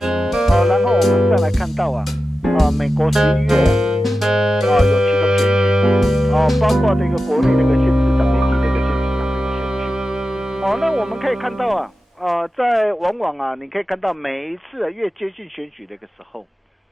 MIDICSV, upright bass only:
0, 0, Header, 1, 3, 480
1, 0, Start_track
1, 0, Key_signature, -3, "minor"
1, 0, Tempo, 529101
1, 441, Time_signature, 4, 2, 24, 8
1, 3323, Tempo, 563380
1, 4283, Tempo, 615385
1, 5243, Tempo, 671892
1, 5723, Tempo, 722892
1, 6203, Tempo, 752823
1, 10138, End_track
2, 0, Start_track
2, 0, Title_t, "Upright bass"
2, 0, Program_c, 0, 32
2, 0, Note_on_c, 0, 41, 83
2, 254, Note_off_c, 0, 41, 0
2, 436, Note_on_c, 0, 43, 87
2, 1359, Note_off_c, 0, 43, 0
2, 1396, Note_on_c, 0, 38, 80
2, 2169, Note_off_c, 0, 38, 0
2, 2357, Note_on_c, 0, 38, 90
2, 3289, Note_off_c, 0, 38, 0
2, 3319, Note_on_c, 0, 44, 83
2, 4248, Note_off_c, 0, 44, 0
2, 4285, Note_on_c, 0, 43, 89
2, 5213, Note_off_c, 0, 43, 0
2, 5242, Note_on_c, 0, 38, 84
2, 6024, Note_off_c, 0, 38, 0
2, 6210, Note_on_c, 0, 36, 93
2, 8971, Note_off_c, 0, 36, 0
2, 10138, End_track
3, 0, Start_track
3, 0, Title_t, "Muted upright bass strokes"
3, 291, Note_on_c, 9, 29, 42
3, 381, Note_off_c, 9, 29, 0
3, 2205, Note_on_c, 9, 29, 41
3, 2296, Note_off_c, 9, 29, 0
3, 6057, Note_on_c, 9, 29, 39
3, 6123, Note_off_c, 9, 29, 0
3, 10138, End_track
0, 0, End_of_file